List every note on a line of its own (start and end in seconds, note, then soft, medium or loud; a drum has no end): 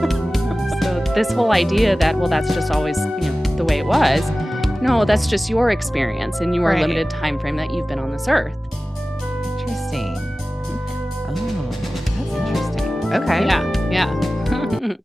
0.00 0.28 E2 medium
0.00 0.83 C4 medium
0.00 1.45 D4 medium
0.00 0.10 E4 medium
0.00 1.70 F#4 medium
0.00 2.12 G4 loud
0.00 0.10 F#5 medium
0.11 0.35 E4 medium
0.11 kick medium
0.11 closed hi-hat medium
0.34 0.55 A1 medium
0.34 1.29 E4 medium
0.34 0.84 G5 loud
0.34 kick loud
0.34 closed hi-hat medium
0.58 0.69 C2 medium
0.58 closed hi-hat medium
0.70 0.82 G1 medium
0.82 1.03 A1 medium
0.82 1.06 C4 medium
0.82 1.33 E5 medium
0.82 snare loud
0.82 closed hi-hat medium
1.06 5.07 C4 medium
1.06 kick medium
1.06 closed hi-hat medium
1.29 1.40 A2 medium
1.29 1.78 E4 medium
1.29 closed hi-hat medium
1.53 1.94 E2 medium
1.53 closed hi-hat medium
1.77 5.26 E4 medium
1.77 kick medium
1.77 closed hi-hat medium
2.01 2.22 G1 loud
2.01 2.96 F#4 medium
2.01 5.09 F#4 loud
2.01 3.18 F#5 medium
2.01 kick loud
2.01 closed hi-hat medium
2.26 2.36 B1 medium
2.26 closed hi-hat medium
2.38 2.50 F#1 medium
2.50 2.71 G1 medium
2.50 2.73 D4 medium
2.50 snare loud
2.50 closed hi-hat medium
2.73 4.18 D4 medium
2.73 kick medium
2.73 closed hi-hat medium
2.97 3.07 G2 medium
2.97 3.44 F#4 medium
2.97 closed hi-hat medium
3.21 3.63 D2 medium
3.21 snare soft
3.21 closed hi-hat medium
3.45 3.69 F#4 medium
3.45 kick medium
3.45 closed hi-hat medium
3.68 3.89 G1 loud
3.68 4.65 F#4 medium
3.68 kick loud
3.68 closed hi-hat medium
3.92 4.03 B1 medium
3.92 snare medium
4.04 4.17 F#1 medium
4.04 snare medium
4.15 4.38 G1 medium
4.15 4.42 D4 medium
4.15 4.62 F#5 medium
4.15 snare medium
4.28 high tom medium
4.40 8.16 D4 medium
4.40 high tom medium
4.52 mid tom medium
4.63 4.75 G2 medium
4.63 5.12 F#4 medium
4.63 kick loud
4.63 mid tom medium
4.76 mid tom medium
4.88 5.30 D2 medium
4.88 mid tom medium
5.00 floor tom medium
5.12 8.38 F#4 medium
5.12 floor tom loud
5.24 floor tom medium
5.36 7.01 A1 medium
5.36 6.33 E4 medium
5.63 5.89 D5 medium
5.84 6.09 C4 medium
5.84 6.35 C5 medium
6.09 7.51 C4 medium
6.33 6.80 E4 medium
6.33 6.84 E5 medium
6.81 7.04 E4 medium
6.81 7.29 D5 medium
7.04 8.69 A1 medium
7.04 7.99 E4 medium
7.27 8.03 C5 medium
7.52 7.76 C4 medium
7.76 9.27 C4 medium
7.99 8.47 E4 medium
7.99 8.55 A4 medium
8.48 11.96 E4 medium
8.71 10.37 G1 medium
8.71 9.67 D4 medium
8.71 closed hi-hat medium
8.95 9.18 D5 medium
8.95 closed hi-hat soft
9.19 9.44 B3 medium
9.19 9.69 B4 medium
9.19 closed hi-hat medium
9.43 10.87 B3 medium
9.43 closed hi-hat soft
9.67 10.14 D4 medium
9.67 9.92 G5 medium
9.67 closed hi-hat medium
9.91 10.19 E5 medium
9.91 closed hi-hat soft
10.15 10.39 D4 medium
10.15 10.40 F#5 medium
10.15 closed hi-hat soft
10.39 12.04 G1 medium
10.39 11.35 D4 medium
10.39 11.80 B4 medium
10.39 closed hi-hat medium
10.64 closed hi-hat soft
10.87 11.11 B3 medium
10.87 closed hi-hat medium
11.11 13.33 B3 medium
11.11 closed hi-hat medium
11.35 11.84 D4 medium
11.35 snare soft
11.47 snare soft
11.71 snare medium
11.83 13.51 D4 medium
11.83 snare medium
11.94 snare medium
12.06 12.28 A1 medium
12.06 14.79 E3 medium
12.06 14.79 A3 medium
12.06 14.79 D4 medium
12.06 12.62 G4 medium
12.06 14.79 G4 medium
12.06 kick medium
12.06 crash medium
12.30 12.41 C2 medium
12.30 12.54 D5 medium
12.30 closed hi-hat medium
12.43 12.55 G1 medium
12.55 12.76 A1 medium
12.55 13.80 F#4 medium
12.55 12.66 C5 medium
12.55 snare medium
12.55 closed hi-hat medium
12.78 14.45 E4 medium
12.78 13.05 D5 medium
12.78 kick medium
12.78 closed hi-hat medium
13.02 13.14 A2 medium
13.02 13.28 E5 medium
13.02 closed hi-hat medium
13.26 13.68 E2 medium
13.26 14.79 C4 medium
13.26 13.50 E5 medium
13.26 closed hi-hat medium
13.50 14.79 D4 medium
13.50 14.00 D5 loud
13.50 kick medium
13.50 closed hi-hat medium
13.74 13.96 A1 medium
13.74 14.28 G4 medium
13.74 kick loud
13.74 closed hi-hat medium
13.98 14.10 C2 medium
13.98 14.44 C5 medium
13.98 closed hi-hat medium
14.12 14.24 G1 medium
14.22 14.44 A1 medium
14.22 14.79 F#4 medium
14.22 snare medium
14.22 closed hi-hat medium
14.45 14.79 E4 medium
14.45 14.71 B4 medium
14.45 kick medium
14.45 closed hi-hat medium
14.69 14.79 A2 medium
14.69 14.79 A4 medium
14.69 closed hi-hat medium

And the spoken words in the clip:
yeah. So this whole idea that well, that's just always you know the way it was. No, that's just your experience and your right. limited time frame that you've been on this earth. Interesting. Mm-hmm. Oh, that's interesting. Okay. Yeah. Yeah.